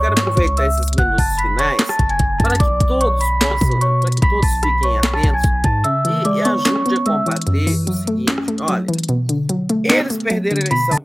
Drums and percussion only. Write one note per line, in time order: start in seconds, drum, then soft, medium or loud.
0.17 snare loud
0.17 clap medium
0.17 closed hi-hat medium
0.27 cross-stick loud
0.37 kick medium
0.37 closed hi-hat medium
0.47 closed hi-hat soft
0.57 closed hi-hat medium
0.78 closed hi-hat medium
0.83 closed hi-hat medium
0.88 closed hi-hat medium
0.93 closed hi-hat medium
0.98 kick loud
0.98 closed hi-hat medium
1.18 kick loud
1.18 open hi-hat medium
1.39 closed hi-hat medium
1.59 closed hi-hat medium
1.79 snare loud
1.79 clap medium
1.79 closed hi-hat medium
1.89 cross-stick loud
1.99 kick medium
1.99 closed hi-hat medium
2.09 closed hi-hat soft
2.19 kick medium
2.19 closed hi-hat medium
2.40 kick medium
2.40 closed hi-hat medium
2.45 closed hi-hat medium
2.50 closed hi-hat medium
2.55 closed hi-hat medium
2.60 kick loud
2.60 closed hi-hat medium
2.80 kick loud
2.80 closed hi-hat medium
3.01 closed hi-hat medium
3.21 closed hi-hat medium
3.41 snare loud
3.41 clap medium
3.41 closed hi-hat medium
3.51 cross-stick medium
3.61 kick medium
3.61 closed hi-hat medium
3.71 closed hi-hat soft
3.81 closed hi-hat medium
4.02 closed hi-hat medium
4.07 closed hi-hat medium
4.12 closed hi-hat medium
4.17 closed hi-hat medium
4.22 kick loud
4.22 closed hi-hat medium
4.43 kick loud
4.43 open hi-hat medium
4.63 cross-stick medium
4.63 closed hi-hat medium
4.83 closed hi-hat medium
5.03 snare loud
5.03 clap medium
5.03 closed hi-hat medium
5.13 cross-stick loud
5.23 kick medium
5.23 closed hi-hat medium
5.44 kick medium
5.44 closed hi-hat medium
5.64 kick medium
5.64 closed hi-hat medium
5.84 closed hi-hat medium
6.05 closed hi-hat medium
6.25 closed hi-hat medium
6.45 closed hi-hat medium
6.65 snare loud
6.65 clap medium
6.65 closed hi-hat medium
6.76 cross-stick medium
6.86 closed hi-hat medium
6.96 closed hi-hat soft
7.06 closed hi-hat medium
7.26 closed hi-hat medium
7.31 closed hi-hat medium
7.36 closed hi-hat medium
7.42 closed hi-hat medium
7.47 closed hi-hat medium
7.67 open hi-hat medium
7.87 closed hi-hat medium
8.07 closed hi-hat medium
8.28 snare loud
8.28 clap medium
8.28 closed hi-hat medium
8.38 cross-stick loud
8.48 closed hi-hat medium
8.58 closed hi-hat soft
8.68 closed hi-hat medium
8.88 closed hi-hat medium
8.93 closed hi-hat medium
8.98 closed hi-hat medium
9.03 closed hi-hat medium
9.09 closed hi-hat medium
9.29 closed hi-hat medium
9.49 closed hi-hat medium
9.69 closed hi-hat medium
9.90 snare loud
9.90 clap medium
9.90 closed hi-hat medium
10.00 cross-stick loud
10.10 closed hi-hat medium
10.20 closed hi-hat soft
10.30 closed hi-hat medium
10.51 closed hi-hat medium
10.56 closed hi-hat medium
10.61 closed hi-hat medium
10.66 closed hi-hat medium
10.71 closed hi-hat medium
10.91 open hi-hat medium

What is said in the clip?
quero aproveitar esses minutos finais para que todos possam, para que todos fiquem atentos e, e ajude a combater o seguinte: olha, eles perderam a eleição